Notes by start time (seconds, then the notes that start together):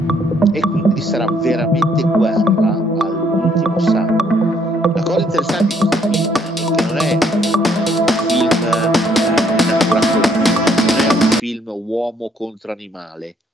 Already playing: E3 E4, impact
0.10 E3, high woodblock
0.20 E3
0.31 E3
0.42 G#3
0.64 G#3, high woodblock
0.74 F3
0.85 G#3
0.96 E3
1.28 high woodblock
1.50 E4
1.61 F3
1.71 E3
1.82 E3, high woodblock
1.93 E3
2.04 F3
2.15 A3
2.36 A3
2.47 G3, high woodblock
2.58 A3
2.69 F3
3.01 high woodblock
3.23 F4
3.33 G3
3.44 F3
3.55 F3
3.66 F3, high woodblock
3.77 F3
3.87 A3
4.09 A3
4.20 G3, high woodblock
4.30 A3
4.41 F3
4.84 F3, high woodblock
4.95 F3
5.06 F4
5.17 F3
5.28 F3
5.38 F3, high woodblock
5.49 E3 E4, kick, snare, closed hi-hat, riser
5.60 G#3, closed hi-hat
5.71 open hi-hat
5.81 G#3, closed hi-hat, high woodblock
5.92 F3, kick, snare, closed hi-hat
6.03 G#3, closed hi-hat
6.14 E3, open hi-hat
6.25 closed hi-hat
6.35 kick, snare, closed hi-hat, high woodblock
6.46 closed hi-hat
6.57 open hi-hat
6.68 E4, closed hi-hat
6.79 F3, kick, snare, closed hi-hat
6.89 E3, closed hi-hat
7.00 E3, open hi-hat, high woodblock
7.11 E3, closed hi-hat
7.22 E3, kick, snare, closed hi-hat
7.33 G#3, closed hi-hat
7.43 open hi-hat
7.54 G#3, closed hi-hat, high woodblock
7.65 F3, kick, snare, closed hi-hat
7.76 G#3, closed hi-hat
7.86 E3, open hi-hat
7.97 closed hi-hat
8.08 kick, snare, closed hi-hat
8.19 closed hi-hat, high woodblock
8.30 open hi-hat
8.40 E4, closed hi-hat
8.51 F3, kick, snare, closed hi-hat
8.62 E3, closed hi-hat
8.73 E3, open hi-hat, high woodblock
8.84 E3, closed hi-hat
8.94 F3, kick, snare, closed hi-hat
9.05 A3, closed hi-hat
9.16 snare, open hi-hat
9.27 A3, closed hi-hat
9.38 G3, kick, snare, closed hi-hat, high woodblock
9.48 A3, closed hi-hat
9.59 F3, snare, open hi-hat
9.70 closed hi-hat
9.81 F3, kick, snare, closed hi-hat
9.92 A3, closed hi-hat, high woodblock
10.02 snare, open hi-hat
10.13 A3, closed hi-hat
10.24 G3, kick, snare, closed hi-hat
10.35 A3, closed hi-hat
10.46 F3, snare, open hi-hat
10.56 closed hi-hat, high woodblock
10.67 F3, kick, snare, closed hi-hat
10.78 A3, snare, closed hi-hat
10.89 snare, open hi-hat
10.99 A3, snare, closed hi-hat
11.10 F3, kick, snare, closed hi-hat, high woodblock
11.21 A3, snare, closed hi-hat
11.32 snare, open hi-hat